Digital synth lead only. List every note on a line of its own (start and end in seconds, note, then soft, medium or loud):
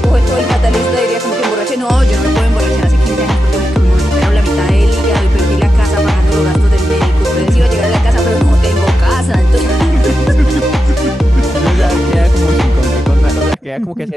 0.04 0.36 C5 loud
0.39 0.71 D#5 loud
0.74 0.94 C5 medium
0.97 1.29 C5 loud
1.32 1.41 D5 medium
1.43 1.69 C5 loud
1.90 2.22 C5 loud
2.25 2.57 D#5 loud
2.60 2.80 C5 medium
2.83 3.15 C5 loud
3.18 3.50 C5 loud
3.53 3.68 D5 medium
3.76 4.08 A#4 loud
4.11 4.43 D5 loud
4.46 4.66 A#4 medium
4.69 5.01 A#4 loud
5.04 5.36 A#4 loud
5.39 5.55 C5 medium
5.62 5.94 A#4 loud
5.97 6.29 D#5 loud
6.32 6.52 A#4 medium
6.55 6.87 A#4 loud
6.90 7.22 A#4 loud
7.25 7.41 C5 medium
7.48 7.80 C5 loud
7.83 8.15 D#5 loud
8.18 8.38 C5 medium
8.41 8.73 C5 loud
8.76 8.85 D5 medium
8.87 9.13 C5 loud
9.34 9.66 C5 loud
9.69 10.01 D#5 loud
10.04 10.24 C5 medium
10.27 10.59 C5 loud
10.62 10.94 C5 loud
10.97 11.13 D5 medium
11.20 11.52 A#4 medium
11.55 11.87 D5 loud
11.90 12.10 A#4 medium
12.13 12.45 A#4 loud
12.48 12.80 A#4 loud
12.83 12.99 C5 medium
13.06 13.38 A#4 loud
13.41 13.54 D#5 loud